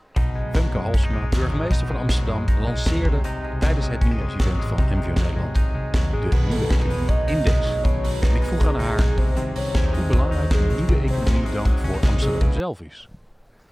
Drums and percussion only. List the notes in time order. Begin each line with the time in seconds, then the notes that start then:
0.16 kick, closed hi-hat
0.55 kick, snare, closed hi-hat
0.94 kick, closed hi-hat
1.32 kick, snare, closed hi-hat
1.71 kick, closed hi-hat
2.09 kick, snare, closed hi-hat
2.48 kick, closed hi-hat
2.86 kick, snare, closed hi-hat
3.05 kick
3.24 closed hi-hat
3.62 kick, snare, closed hi-hat
4.01 kick, closed hi-hat
4.39 kick, snare, closed hi-hat
4.78 kick, closed hi-hat
5.16 kick, snare, closed hi-hat
5.56 kick, closed hi-hat
5.94 kick, snare, closed hi-hat
6.32 kick, crash
6.51 open hi-hat
6.70 kick, snare
6.90 open hi-hat
7.09 kick, closed hi-hat
7.28 open hi-hat
7.47 kick, snare, closed hi-hat
7.66 open hi-hat
7.85 kick, closed hi-hat
8.04 open hi-hat
8.23 kick, snare
8.42 open hi-hat
8.61 kick, closed hi-hat
8.80 open hi-hat
8.99 kick, snare, closed hi-hat
9.18 kick, open hi-hat
9.37 closed hi-hat
9.56 open hi-hat
9.75 kick, snare, closed hi-hat
9.94 open hi-hat
10.13 kick, closed hi-hat
10.32 open hi-hat
10.51 kick, snare, closed hi-hat
10.70 open hi-hat
10.89 kick, closed hi-hat
11.08 open hi-hat
11.27 kick, snare, closed hi-hat
11.46 open hi-hat
11.65 kick, closed hi-hat
11.84 open hi-hat
12.03 kick, snare, closed hi-hat
12.22 open hi-hat
12.41 kick, closed hi-hat